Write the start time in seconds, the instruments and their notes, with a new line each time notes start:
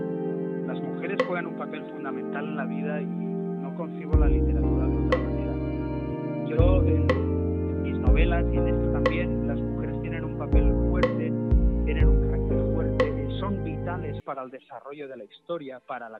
Already playing: tine electric piano F3 C4 D#4 G4 A4 C5, ambient pad F3 A3 D#4 G4
1.20 cross-stick
4.12 808-style bass C2, tine electric piano C3 C4 D4 D#4 F4 A#4, ambient pad D#3 A#3 F4 D5, kick
4.62 tine electric piano C3 C4 D4 D#4 F4 G4
5.12 cross-stick
6.11 808-style bass C3
6.59 808-style bass F2, tine electric piano C3 C4 D4 D#4 F4 A#4, kick
7.08 tine electric piano F3 C4 D#4 G4 G#4, ambient pad A3 C4 F4, cross-stick
7.17 tine electric piano A4
8.06 808-style bass A#1, tine electric piano A#2 A#3 D4 G#4 C5, ambient pad D3 G#3 A#3, kick
8.55 tine electric piano A#2 A#3 D4 G#4 C5
9.06 cross-stick
10.52 808-style bass A#1, tine electric piano A#2 A#3 D4 G#4 C5, kick
11.03 cross-stick
11.51 808-style bass A#1, kick
11.99 808-style bass G#1, tine electric piano G#2 G#3 C4 G4 A#4, ambient pad D#3 C4 G4, kick
12.49 tine electric piano G#2 G#3 C4 G4 C5
13.00 cross-stick